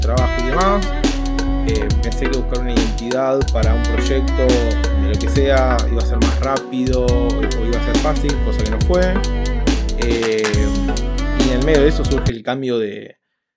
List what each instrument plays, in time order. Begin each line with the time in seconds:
Already playing: sub bass C#2, ambient pad F#4 C#5 F#5
0.02 closed hi-hat
0.17 sub bass E1, ambient pad E4 B4, cello E4, kick, closed hi-hat
0.39 closed hi-hat
0.52 synth stab B3 E4 G4, cello F#4
0.61 closed hi-hat
0.82 cello D4, closed hi-hat
1.04 cello C#4, snare, closed hi-hat
1.26 closed hi-hat
1.39 cross-stick, closed hi-hat
1.47 sub bass F#1
1.69 kick, closed hi-hat
1.75 closed hi-hat
1.82 cross-stick
1.90 cello B3, kick, closed hi-hat
2.03 closed hi-hat
2.12 sub bass E1, closed hi-hat
2.25 synth stab B3 E4 G4, cross-stick
2.33 closed hi-hat
2.55 closed hi-hat
2.77 sub bass F#1, snare, closed hi-hat
2.98 closed hi-hat
3.11 cross-stick, closed hi-hat
3.41 sub bass B1, kick, cross-stick, closed hi-hat
3.48 closed hi-hat
3.57 cello E4
3.63 sub bass B1, ambient pad B3 F#4 C#5, cello D4, kick, closed hi-hat
3.85 closed hi-hat
3.98 synth stab B3 D4 F#4, cello C#4
4.06 closed hi-hat
4.28 cello E4, closed hi-hat
4.49 cello D4, snare, closed hi-hat
4.71 closed hi-hat
4.84 cello C#4, cross-stick, closed hi-hat
4.93 sub bass C#2
5.14 cello C#4, kick, closed hi-hat
5.21 closed hi-hat
5.27 cross-stick
5.36 cello D4, kick, closed hi-hat
5.57 sub bass B1, closed hi-hat
5.70 synth stab B3 D4 F#4
5.79 closed hi-hat
6.00 closed hi-hat
6.22 sub bass C#2, snare, closed hi-hat
6.43 closed hi-hat
6.56 cross-stick, closed hi-hat
6.87 sub bass F#1, kick, closed hi-hat
6.93 closed hi-hat
7.08 sub bass G1, ambient pad G3 E4 A4, cello C#4, kick, closed hi-hat
7.30 closed hi-hat
7.43 cello B3, synth stab B3 E4 G4
7.51 closed hi-hat
7.73 cello D4, closed hi-hat
7.94 cello C#4, snare, closed hi-hat
8.16 cello B3, closed hi-hat
8.29 cross-stick, closed hi-hat
8.38 sub bass A1
8.59 kick, closed hi-hat
8.66 closed hi-hat
8.72 cross-stick
8.81 cello B3, kick, closed hi-hat
8.94 closed hi-hat
9.02 sub bass G1, closed hi-hat
9.15 synth stab B3 E4 G4, cross-stick
9.24 closed hi-hat
9.46 closed hi-hat
9.67 sub bass A1, snare, closed hi-hat
9.89 sub bass D1, closed hi-hat
10.02 sub bass B1, cross-stick, closed hi-hat
10.10 snare
10.23 clap
10.32 closed hi-hat
10.38 closed hi-hat
10.45 clap
10.54 sub bass F#1, cello C#4, synth texture E4 E5, ambient pad F#4 C#5 F#5, kick, closed hi-hat, crash
10.75 closed hi-hat
10.88 synth stab A3 C#4 F#4, cello B3
10.97 closed hi-hat
11.18 cello D4, closed hi-hat
11.40 cello C#4, snare, closed hi-hat
11.62 closed hi-hat
11.75 cello B3, cross-stick, closed hi-hat
11.83 sub bass G1
12.05 cello B3, kick, closed hi-hat
12.11 closed hi-hat
12.18 cross-stick
12.26 cello C#4, kick, closed hi-hat